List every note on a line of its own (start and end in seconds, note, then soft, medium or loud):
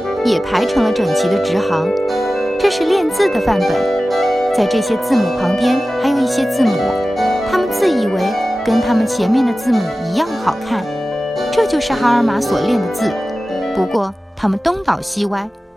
0.03 3.06 G2 soft
0.03 2.93 G2 medium
0.03 0.15 G4 medium
0.16 0.42 A4 medium
0.43 0.58 B4 medium
0.55 0.92 B3 soft
0.55 0.92 D4 soft
0.55 0.92 G4 soft
0.55 0.71 E5 medium
0.69 0.97 D5 medium
0.95 1.07 C5 medium
1.06 1.43 B3 soft
1.06 1.43 D4 soft
1.06 1.44 G4 soft
1.06 1.21 D5 medium
1.20 1.47 E5 medium
1.46 1.58 D5 medium
1.57 1.83 C5 medium
1.83 2.10 A4 medium
2.08 2.45 A3 soft
2.08 2.45 D4 soft
2.08 2.45 F#4 soft
2.08 2.33 B4 medium
2.33 2.61 C5 medium
2.59 2.96 A3 soft
2.59 2.96 D4 soft
2.59 2.97 F#4 soft
2.59 2.87 B4 medium
2.85 3.10 A4 medium
3.09 4.57 G2 soft
3.09 4.64 G2 medium
3.09 3.22 B4 medium
3.23 3.48 C5 medium
3.49 3.60 D5 medium
3.60 3.96 B3 soft
3.60 3.96 D4 soft
3.60 3.97 G4 soft
3.60 3.66 G5 medium
3.73 4.01 E5 medium
3.99 4.10 D5 medium
4.10 4.47 B3 soft
4.10 4.47 D4 soft
4.10 4.47 G4 soft
4.10 4.24 E5 medium
4.23 4.48 F#5 medium
4.50 4.55 E5 medium
4.61 6.10 B2 medium
4.61 6.15 B2 medium
4.61 4.88 D5 medium
4.87 5.13 B4 medium
5.12 5.49 B3 soft
5.12 5.49 D4 soft
5.12 5.49 G4 soft
5.12 5.37 C5 medium
5.37 5.65 D5 medium
5.63 6.00 B3 soft
5.63 6.00 D4 soft
5.63 6.00 G4 soft
5.63 5.69 C#5 medium
5.68 5.90 C5 medium
5.88 6.14 B4 medium
6.15 6.62 B2 medium
6.15 6.68 B2 medium
6.15 6.20 B4 medium
6.28 6.55 C#5 medium
6.53 6.67 D5 medium
6.65 7.13 G2 medium
6.65 7.17 G2 medium
6.65 7.03 B3 soft
6.65 7.03 D4 soft
6.65 7.03 F#4 soft
6.65 6.80 F#5 medium
6.79 7.05 E5 medium
7.04 7.15 D5 medium
7.15 7.63 A2 soft
7.15 7.67 A2 medium
7.15 7.53 B3 soft
7.15 7.53 D4 soft
7.15 7.53 F#4 soft
7.15 7.40 F#5 medium
7.41 7.56 E5 medium
7.55 7.67 D5 medium
7.67 8.14 G2 soft
7.67 8.18 G2 medium
7.67 7.80 B4 medium
7.81 8.09 C#5 medium
8.07 8.21 D5 medium
8.18 8.68 A2 medium
8.18 8.65 A2 soft
8.18 8.55 D4 soft
8.18 8.56 G4 soft
8.18 8.31 G5 medium
8.32 8.56 F#5 medium
8.57 8.68 E5 medium
8.69 9.20 B2 medium
8.69 9.17 B2 soft
8.69 9.07 D4 soft
8.69 9.06 G4 soft
8.69 8.96 D5 medium
8.95 9.08 C#5 medium
9.09 9.15 B4 medium
9.20 9.57 A2 medium
9.20 9.69 A2 soft
9.20 9.26 A4 medium
9.33 9.62 B4 medium
9.61 9.72 C#5 medium
9.72 10.22 A3 soft
9.72 10.25 A3 soft
9.72 10.11 D4 soft
9.72 10.12 F#4 soft
9.72 9.78 F#5 medium
9.86 9.92 E5 medium
10.13 10.19 D5 soft
10.26 10.77 A2 soft
10.26 10.80 A2 soft
10.26 10.77 A3 soft
10.26 10.78 E4 soft
10.26 10.78 G4 soft
10.26 10.40 C#5 medium
10.41 10.68 B4 soft
10.69 10.82 C#5 soft
10.81 11.33 D3 soft
10.81 11.35 D3 soft
10.81 12.18 D5 medium
11.36 11.87 B2 soft
11.36 11.93 B2 soft
11.36 11.76 A3 soft
11.36 11.76 D4 soft
11.36 11.76 F#4 soft
11.90 12.41 C#3 soft
11.90 12.45 C#3 soft
11.90 12.30 A3 soft
11.90 12.30 D4 soft
11.90 12.30 F#4 soft
12.41 12.94 B3 soft
12.41 12.95 D4 soft
12.41 13.95 G4 soft
12.45 12.94 G2 medium
12.45 12.94 G2 soft
12.45 12.51 G4 medium
12.59 12.87 A4 medium
12.85 12.97 B4 medium
12.97 13.49 A2 medium
12.97 13.46 A2 soft
12.97 13.11 E5 medium
13.10 13.38 D5 medium
13.36 13.49 C5 medium
13.47 13.95 F#2 soft
13.47 13.60 D5 medium
13.61 13.87 E5 medium
13.88 13.95 D5 medium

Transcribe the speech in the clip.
也排成了整齐的直行。这是练字的范本，在这些字母旁边还有一些字母，他们自以为跟他们前面的字母一样好看，这就是哈尔玛所练的字。不过他们东倒西歪，